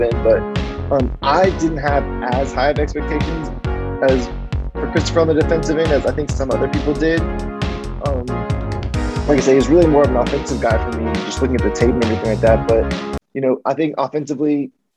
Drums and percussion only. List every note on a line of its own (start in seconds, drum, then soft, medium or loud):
0.12 kick loud
0.56 kick loud
0.56 snare loud
1.00 kick loud
1.44 kick loud
1.44 snare loud
1.88 kick loud
2.32 kick loud
2.32 snare loud
2.76 kick loud
3.21 kick loud
3.21 snare loud
3.65 kick loud
4.09 kick loud
4.09 snare loud
4.53 kick loud
4.97 kick loud
4.97 snare loud
5.41 kick loud
5.41 closed hi-hat medium
5.63 closed hi-hat medium
5.85 kick loud
5.85 snare loud
5.85 closed hi-hat medium
6.07 closed hi-hat medium
6.29 kick loud
6.29 closed hi-hat medium
6.51 closed hi-hat medium
6.73 kick loud
6.73 snare loud
6.73 closed hi-hat medium
6.95 closed hi-hat medium
7.17 kick loud
7.17 closed hi-hat medium
7.39 closed hi-hat medium
7.62 kick loud
7.62 snare loud
7.62 closed hi-hat medium
7.84 closed hi-hat medium
8.06 kick loud
8.06 closed hi-hat medium
8.28 closed hi-hat medium
8.50 kick loud
8.50 closed hi-hat medium
8.50 high tom medium
8.61 mid tom medium
8.72 closed hi-hat medium
8.72 mid tom medium
8.83 floor tom medium
8.94 kick loud
8.94 closed hi-hat medium
8.94 crash loud
9.16 kick medium
9.16 closed hi-hat medium
9.38 snare loud
9.38 closed hi-hat medium
9.60 closed hi-hat medium
9.82 kick medium
9.82 closed hi-hat medium
10.04 kick medium
10.04 closed hi-hat medium
10.26 snare loud
10.26 closed hi-hat medium
10.48 open hi-hat medium
10.70 kick loud
10.70 closed hi-hat medium
10.92 closed hi-hat medium
11.15 snare loud
11.15 closed hi-hat medium
11.37 closed hi-hat medium
11.59 kick medium
11.59 closed hi-hat medium
11.81 kick medium
11.81 closed hi-hat medium
12.03 snare loud
12.03 clap loud
12.03 closed hi-hat medium
12.25 open hi-hat medium
12.47 kick loud
12.47 closed hi-hat medium
12.69 kick medium
12.69 closed hi-hat medium
12.91 snare loud
12.91 closed hi-hat medium
13.13 closed hi-hat medium